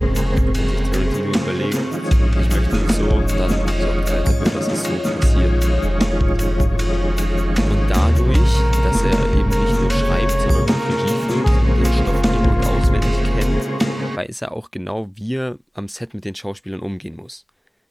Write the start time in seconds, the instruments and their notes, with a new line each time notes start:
Already playing: sub bass F1, tonewheel organ C#3 G#3 A#3 C4, analog synth pad C4 G#4 C#6
0.16 ride, shaker
0.37 kick, shaker
0.54 tonewheel organ C#3 G#3 A#3, ride, shaker
0.60 tonewheel organ C4
0.93 ride, shaker
1.14 shaker
1.33 snare, ride, shaker
1.72 snare, ride, shaker
1.91 tonewheel organ D#3 F3 G#3, shaker
1.97 tonewheel organ C#4
2.11 sub bass A#1, analog synth pad F4 C#5 D#5, kick, ride, shaker
2.33 ride
2.51 ride, shaker
2.71 sub bass F1, snare, shaker
2.88 snare, ride, shaker
3.11 kick
3.28 ride, shaker
3.49 snare, shaker
3.67 ride, shaker
4.06 ride, shaker
4.26 kick, triangle, shaker
4.45 snare, ride, shaker
4.67 snare
4.84 ride, shaker
5.03 tonewheel organ D#3 F3 G#3, snare, shaker
5.09 tonewheel organ C#4
5.22 sub bass A#1, analog synth pad C#6, kick, ride, shaker
5.62 ride, shaker
5.83 sub bass F1, shaker
6.01 snare, ride, shaker
6.21 kick
6.39 ride, shaker
6.60 kick, shaker
6.77 tonewheel organ D#3 F3 G#3, ride, shaker
6.83 tonewheel organ C#4
7.17 ride, shaker
7.38 shaker
7.56 sub bass G#1, snare, ride, shaker
7.94 sub bass D#2, tonewheel organ C#3 G#3 A#3, snare, ride, shaker
7.99 tonewheel organ C3
8.16 sub bass A#1, shaker
8.29 muted trumpet C5
8.34 sub bass A#1, analog synth pad A#3 G#4, muted trumpet A#4, kick, ride, shaker
8.55 ride
8.73 ride, shaker
8.93 sub bass F1, snare, shaker
9.12 snare, ride, shaker
9.33 kick
9.51 muted trumpet A#4, ride, shaker
9.72 snare, shaker
9.90 muted trumpet C#5, ride, shaker
10.29 ride, shaker
10.49 kick, triangle, shaker
10.67 muted trumpet A#4, snare, ride, shaker
10.89 snare
11.07 ride, shaker
11.27 tonewheel organ C#3 G#3, snare, shaker
11.31 tonewheel organ A#3 C4
11.44 sub bass A#1, muted trumpet G#4, kick, ride, shaker
11.84 muted trumpet F4, ride, shaker
12.06 sub bass F1, shaker
12.23 snare, ride, shaker
12.44 kick
12.62 ride, shaker
12.84 kick, shaker
13.00 tonewheel organ C#3 G#3 A#3, ride, shaker
13.05 tonewheel organ C4
13.41 ride, shaker
13.62 shaker
13.80 snare, ride, shaker